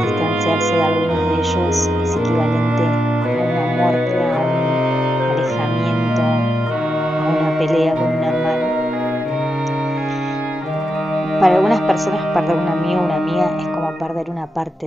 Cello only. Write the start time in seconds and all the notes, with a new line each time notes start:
0.04 G#2
1.10 F2
2.18 A#2
3.26 B2
4.36 C3
5.51 A#2
6.71 D#3
7.97 B2
9.29 C#3
10.67 D#3